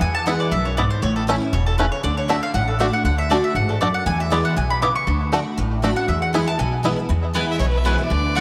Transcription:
0.01 steel-string acoustic guitar E2, upright bass E2, mandolin G#5
0.15 mandolin A5
0.26 steel-string acoustic guitar E3 G#3 B3 E4, five-string banjo B3 E4, mandolin F#5
0.40 mandolin D5
0.51 upright bass B1, steel-string acoustic guitar F#2, mandolin E5
0.65 mandolin C#5
0.77 steel-string acoustic guitar G#2, five-string banjo B3 E4, mandolin D5
0.90 mandolin C5
1.02 upright bass A1, steel-string acoustic guitar A2, mandolin C#5
1.16 mandolin A4
1.27 steel-string acoustic guitar E3 A3 C#4 E4, five-string banjo A3 C#4 E4
1.40 steel-string acoustic guitar C#4 E4
1.53 upright bass E1, steel-string acoustic guitar B2, mandolin C#5
1.66 mandolin A4
1.78 steel-string acoustic guitar C#3, five-string banjo A3 C#4 E4, mandolin B4
1.92 mandolin C#5
2.03 upright bass D2, steel-string acoustic guitar D3, mandolin D5
2.17 mandolin C#5
2.28 steel-string acoustic guitar D3 A3 D4 F#4, five-string banjo A3 D4 F#4, mandolin E5
2.43 mandolin F5
2.54 upright bass A1, steel-string acoustic guitar A2, mandolin F#5
2.68 mandolin A4
2.79 steel-string acoustic guitar D3 A3 D4 F#4, five-string banjo A3 D4 F#4, mandolin D5
2.92 steel-string acoustic guitar D4 F#4, mandolin F#5
3.05 upright bass D2, steel-string acoustic guitar D3, mandolin F#5
3.18 mandolin E5
3.30 steel-string acoustic guitar D3 A3 D4 F#4, five-string banjo A3 D4 F#4, mandolin D5
3.44 mandolin E5
3.55 upright bass A1, steel-string acoustic guitar G#2, mandolin F#5
3.69 mandolin A4
3.81 steel-string acoustic guitar F#2, five-string banjo A3 D4 F#4, mandolin D5
3.94 mandolin F#5
4.06 steel-string acoustic guitar E2, upright bass E2, mandolin G#5
4.20 mandolin E5
4.30 steel-string acoustic guitar E3 G#3 B3 E4, five-string banjo B3 E4, mandolin D5
4.45 mandolin F#5
4.56 upright bass B1, steel-string acoustic guitar B2, mandolin G#5
4.70 mandolin B5
4.82 steel-string acoustic guitar C#3, five-string banjo B3 E4, mandolin D6
4.95 mandolin C#6
5.07 upright bass D2, steel-string acoustic guitar D3
5.32 steel-string acoustic guitar D3 A3 D4 F#4, five-string banjo A3 D4 F#4
5.58 upright bass A1, steel-string acoustic guitar A2
5.82 steel-string acoustic guitar D3 A3 D4 F#4, five-string banjo A3 D4 F#4
5.96 steel-string acoustic guitar D4 F#4, mandolin F#5
6.08 upright bass E2, steel-string acoustic guitar E2, mandolin E5
6.22 mandolin F#5
6.33 steel-string acoustic guitar E3 G#3 B3 E4, five-string banjo B3 E4, mandolin G#5
6.46 steel-string acoustic guitar B3 E4, mandolin A5
6.59 upright bass B1, steel-string acoustic guitar B2, mandolin G#5
6.83 steel-string acoustic guitar E3 G#3 B3 E4, five-string banjo B3 E4
6.96 steel-string acoustic guitar B3 E4
7.09 steel-string acoustic guitar E2, upright bass E2
7.33 steel-string acoustic guitar E3 G#3 B3 E4, mandolin B3 E4 B4 G#5
7.51 fiddle E5
7.59 upright bass B1, steel-string acoustic guitar B2, fiddle C#5
7.68 fiddle B4
7.77 fiddle E5
7.84 steel-string acoustic guitar E3 G#3 B3 E4, mandolin B3 E4 B4 G#5, fiddle C#5
7.94 steel-string acoustic guitar E4, fiddle B4
8.00 steel-string acoustic guitar B3, fiddle D5
8.10 upright bass D2, steel-string acoustic guitar D3
8.35 steel-string acoustic guitar D3 A3 D4, mandolin A3 F#4 D5 F#5

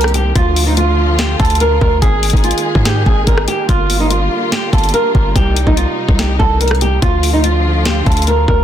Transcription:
Already playing: 808-style bass C2, string section D#3 A#3 C4 G4, nylon-string guitar A#4
0.01 cross-stick, closed hi-hat
0.08 closed hi-hat
0.14 nylon-string guitar G4, closed hi-hat
0.36 808-style bass D2, string section D3 F3 A3 F4, nylon-string guitar F4, kick, closed hi-hat
0.56 open hi-hat
0.67 nylon-string guitar D#4
0.77 nylon-string guitar F4, closed hi-hat
1.19 nylon-string guitar G4, snare, closed hi-hat
1.39 808-style bass D2, nylon-string guitar A4, kick, closed hi-hat
1.45 closed hi-hat
1.50 closed hi-hat
1.55 closed hi-hat
1.60 nylon-string guitar A#4, closed hi-hat
1.81 808-style bass D2, nylon-string guitar A#4, kick
2.02 808-style bass G#1, string section D#3 G#3 A#3 G#4, nylon-string guitar G#4, kick, closed hi-hat
2.23 closed hi-hat, open hi-hat
2.30 808-style bass G#1, nylon-string guitar D#4, kick, closed hi-hat
2.37 closed hi-hat
2.44 nylon-string guitar F4, closed hi-hat
2.51 closed hi-hat
2.58 closed hi-hat
2.75 808-style bass G#2, kick
2.85 nylon-string guitar G4, snare, closed hi-hat
3.06 808-style bass G#1, nylon-string guitar G#4, kick
3.27 808-style bass G#1, nylon-string guitar A#4, kick, closed hi-hat
3.38 cross-stick
3.48 nylon-string guitar G4, closed hi-hat
3.69 808-style bass G1, string section D3 G3 F4, nylon-string guitar F4, kick, closed hi-hat
3.90 open hi-hat
4.00 nylon-string guitar D#4
4.10 nylon-string guitar F4, closed hi-hat
4.52 nylon-string guitar G4, snare, closed hi-hat
4.73 808-style bass G1, nylon-string guitar A4, kick, closed hi-hat
4.78 closed hi-hat
4.84 closed hi-hat
4.89 closed hi-hat
4.94 nylon-string guitar A#4, closed hi-hat
5.15 808-style bass G1, nylon-string guitar A#4, kick
5.35 808-style bass C2, string section C3 D#4, nylon-string guitar G4, kick, closed hi-hat
5.56 closed hi-hat
5.66 808-style bass C2, nylon-string guitar D#4, kick
5.77 nylon-string guitar F4, closed hi-hat
6.09 808-style bass C2, kick
6.19 nylon-string guitar G4, snare, closed hi-hat
6.39 808-style bass C2, nylon-string guitar A4, kick
6.60 nylon-string guitar A#4, closed hi-hat
6.68 cross-stick, closed hi-hat
6.75 closed hi-hat
6.81 nylon-string guitar G4, closed hi-hat
7.02 808-style bass D2, string section D3 F3 A3 F4, nylon-string guitar F4, kick, closed hi-hat
7.23 open hi-hat
7.33 nylon-string guitar D#4
7.44 nylon-string guitar F4, closed hi-hat
7.85 nylon-string guitar G4, snare, closed hi-hat
8.06 808-style bass D2, nylon-string guitar A4, kick, closed hi-hat
8.12 closed hi-hat
8.17 closed hi-hat
8.22 closed hi-hat
8.27 nylon-string guitar A#4, closed hi-hat
8.48 808-style bass D2, nylon-string guitar A#4, kick

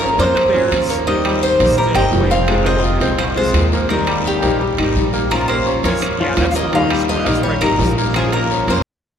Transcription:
Already playing: nylon-string guitar F3 A#3 C#4 F4
0.00 grand piano C#4 C#5, cuban tres A#4, short guiro
0.18 upright bass F2, grand piano A#3 A#4, nylon-string guitar A#3 C#4 F4, cuban tres C5, high timbale, short guiro
0.36 muted nylon-string guitar stroke, high timbale, long guiro, claves
0.54 grand piano F3 F4, nylon-string guitar A#3 C#4 F4
0.71 upright bass D#2, nylon-string guitar F3 A#3 C#4 F4, high timbale, short guiro, claves
0.89 grand piano A#3 A#4, cuban tres C#5, short guiro
1.07 nylon-string guitar D#3 G3 A#3 D#4 G4, grand piano D#3 D#4, cuban tres D#5, high timbale, long guiro
1.25 grand piano G3 G4, high timbale, claves
1.43 cuban tres C5, short guiro
1.60 upright bass A#1, nylon-string guitar G3 A#3 D#4 G4, grand piano A#3 A#4, high timbale, short guiro
1.77 grand piano G3 G4, cuban tres A#4, muted nylon-string guitar stroke, long guiro
1.95 upright bass G1, nylon-string guitar G3 A#3 D#4 G4, grand piano D#4 D#5, cuban tres G5, high timbale, claves
2.12 upright bass F1, nylon-string guitar G3 A#3 D#4 G4, low timbale, short guiro
2.30 grand piano C4 C5, cuban tres F5, short guiro
2.47 nylon-string guitar C3 F3 G#3 C4 F4, grand piano G#3 G#4, high timbale, long guiro, claves
2.66 grand piano C4 C5, cuban tres D#5, high timbale
2.83 grand piano F4 F5, short guiro
3.00 upright bass C2, nylon-string guitar F3 G#3 C4 F4, grand piano C4 C5, high timbale, short guiro
3.18 cuban tres C5, muted nylon-string guitar stroke, high timbale, long guiro, claves
3.36 nylon-string guitar F3 G#3 C4 F4, grand piano G#3 G#4, cuban tres C5
3.53 upright bass D#2, nylon-string guitar F3 G#3 C4 F4, high timbale, low timbale, short guiro, claves
3.72 grand piano A#3 A#4, short guiro
3.89 grand piano D#3 D#4, nylon-string guitar D#3 G3 A#3 D#4 G4, cuban tres A#4, high timbale, long guiro
4.07 grand piano G3 G4, high timbale, claves
4.25 cuban tres G4, short guiro
4.42 upright bass A#1, nylon-string guitar G3 A#3 D#4 G4, grand piano A#3 A#4, high timbale, short guiro
4.59 grand piano G3 G4, muted nylon-string guitar stroke, long guiro
4.78 upright bass G#1, nylon-string guitar G3 A#3 D#4 G4, grand piano D#4 D#5, high timbale, claves
4.95 upright bass A#1, nylon-string guitar G3 A#3 D#4 G4, short guiro
5.13 grand piano A#3 A#4, short guiro
5.30 grand piano F3 F4, nylon-string guitar F3 A#3 C#4 F4, cuban tres A#4, high timbale, long guiro, claves
5.48 grand piano A#3 A#4, cuban tres C5, high timbale
5.66 grand piano C#4 C#5, short guiro
5.83 upright bass F2, grand piano A#3 A#4, nylon-string guitar A#3 C#4 F4, cuban tres C#5, high timbale, short guiro
6.01 muted nylon-string guitar stroke, high timbale, long guiro, claves
6.20 grand piano F3 F4, nylon-string guitar A#3 C#4 F4
6.37 upright bass D#2, nylon-string guitar F3 A#3 C#4 F4, high timbale, low timbale, short guiro, claves
6.51 cuban tres F5, short guiro
6.55 grand piano A#3 A#4, cuban tres D#5
6.72 grand piano D#3 D#4, nylon-string guitar D#3 G3 A#3 D#4 G4, cuban tres F5, high timbale, long guiro
6.90 grand piano G3 G4, high timbale, claves
7.08 cuban tres D#5, short guiro
7.26 upright bass A#1, nylon-string guitar G3 A#3 D#4 G4, grand piano A#3 A#4, high timbale, short guiro
7.43 grand piano G3 G4, cuban tres C#5, muted nylon-string guitar stroke, long guiro
7.61 upright bass G#1, nylon-string guitar G3 A#3 D#4 G4, grand piano D#4 D#5, cuban tres A#4, high timbale, claves
7.79 upright bass A#1, nylon-string guitar G3 A#3 D#4 G4, low timbale, short guiro
7.98 grand piano A#3 A#4, short guiro
8.14 nylon-string guitar F3 A#3 C#4 F4, grand piano F3 F4, cuban tres G#4, high timbale, long guiro, claves
8.33 grand piano A#3 A#4, cuban tres A#4, high timbale
8.51 grand piano C#4 C#5, short guiro
8.67 upright bass F2, grand piano A#3 A#4, nylon-string guitar A#3 C#4 F4, cuban tres C5, high timbale, short guiro

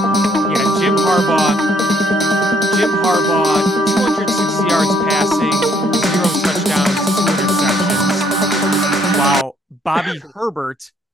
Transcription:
Already playing: synth drone G3 G4, ambient pad D#4 C5 D#5
0.04 synth arpeggio sound A#3
0.14 synth arpeggio sound G#3, tambourine
0.24 synth arpeggio sound G#3, tambourine
0.35 synth arpeggio sound D#4, tambourine
0.45 synth arpeggio sound G#3
0.55 synth arpeggio sound A#3, tambourine
0.65 synth arpeggio sound G#3, tambourine
0.76 synth arpeggio sound G#3, tambourine
0.86 synth arpeggio sound G#3
0.97 synth arpeggio sound D#4, tambourine
1.07 synth arpeggio sound G#3, tambourine
1.17 synth arpeggio sound G3, tambourine
1.28 synth arpeggio sound A#3
1.38 synth arpeggio sound G#3, tambourine
1.48 synth arpeggio sound G#3, tambourine
1.59 synth arpeggio sound D#4, tambourine
1.69 synth arpeggio sound G#3
1.79 synth arpeggio sound A#3, tambourine
1.90 synth arpeggio sound G#3, tambourine
2.00 synth arpeggio sound G#3, tambourine
2.10 synth arpeggio sound G#3
2.20 synth arpeggio sound D#4, tambourine
2.31 synth arpeggio sound G#3, tambourine
2.42 synth arpeggio sound G3, tambourine
2.52 synth arpeggio sound A#3
2.62 synth arpeggio sound G#3, tambourine
2.73 synth arpeggio sound G#3, tambourine
2.83 synth arpeggio sound D#4, tambourine
2.93 synth arpeggio sound G#3
3.04 synth arpeggio sound A#3, tambourine
3.14 synth arpeggio sound G#3, tambourine
3.24 synth arpeggio sound G#3, tambourine
3.35 synth arpeggio sound G#3
3.45 synth arpeggio sound D#4, tambourine
3.54 synth arpeggio sound G#3, tambourine
3.66 synth arpeggio sound G3, tambourine
3.76 synth arpeggio sound A#3
3.86 synth arpeggio sound G#3, tambourine
3.97 synth arpeggio sound G#3, tambourine
4.07 synth arpeggio sound D#4, tambourine
4.17 synth arpeggio sound G#3
4.28 synth arpeggio sound A#3, tambourine
4.38 synth arpeggio sound G#3, tambourine
4.48 synth arpeggio sound G#3, tambourine
4.59 synth arpeggio sound G#3
4.69 synth arpeggio sound D#4, tambourine
4.79 synth arpeggio sound G#3, tambourine
4.90 synth arpeggio sound G3, tambourine
5.00 synth arpeggio sound A#3
5.10 synth arpeggio sound G#3, tambourine
5.21 synth arpeggio sound G#3, tambourine
5.31 synth arpeggio sound D#4, tambourine
5.42 synth arpeggio sound A#3
5.52 synth arpeggio sound G#3, tambourine
5.62 synth arpeggio sound A#4, tambourine
5.73 synth arpeggio sound G#3, tambourine
5.83 synth arpeggio sound A#3
5.93 synth arpeggio sound A#3, tambourine
6.04 synth arpeggio sound G3, ambient pad G3, synth drone D4, snare, closed hi-hat, tambourine, riser
6.14 synth arpeggio sound G3, ambient pad D4, closed hi-hat, tambourine
6.24 synth arpeggio sound G3, ambient pad G5, open hi-hat
6.35 synth arpeggio sound D4, ambient pad D5, closed hi-hat, tambourine
6.45 synth arpeggio sound G3, snare, closed hi-hat, tambourine
6.55 synth arpeggio sound F#3, closed hi-hat, tambourine
6.66 synth arpeggio sound G#3, open hi-hat
6.76 synth arpeggio sound G3, closed hi-hat, tambourine
6.86 synth arpeggio sound G3, snare, closed hi-hat, tambourine
6.97 synth arpeggio sound D4, closed hi-hat, tambourine
7.07 synth arpeggio sound G3, open hi-hat
7.17 synth arpeggio sound G#3, closed hi-hat, tambourine
7.28 synth arpeggio sound G3, snare, closed hi-hat
7.38 synth arpeggio sound G3, closed hi-hat, tambourine
7.48 synth arpeggio sound G3, open hi-hat
7.59 synth arpeggio sound D4, closed hi-hat, tambourine
7.69 synth arpeggio sound G3, snare, closed hi-hat, tambourine
7.79 synth arpeggio sound F#3, closed hi-hat, tambourine
7.90 synth arpeggio sound G#3, open hi-hat
8.00 synth arpeggio sound G3, closed hi-hat, tambourine
8.10 synth arpeggio sound G3, snare, closed hi-hat, tambourine
8.20 synth arpeggio sound D4, closed hi-hat, tambourine
8.31 synth arpeggio sound G3, open hi-hat
8.41 synth arpeggio sound G#3, closed hi-hat, tambourine
8.51 synth arpeggio sound G3, snare, closed hi-hat, tambourine
8.62 synth arpeggio sound G3, closed hi-hat, tambourine
8.73 synth arpeggio sound G3, open hi-hat
8.83 synth arpeggio sound D4, closed hi-hat, tambourine
8.93 synth arpeggio sound G3, snare, closed hi-hat, tambourine
9.04 synth arpeggio sound F#3, closed hi-hat, tambourine
9.14 synth arpeggio sound G#3, open hi-hat
9.24 synth arpeggio sound G3, closed hi-hat, tambourine
9.34 synth arpeggio sound G3, snare, closed hi-hat, tambourine

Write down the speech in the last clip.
Yeah, Jim Harbaugh. Jim Harbaugh, 260 yards passing, zero touchdowns, two interceptions, while Bobby Hebert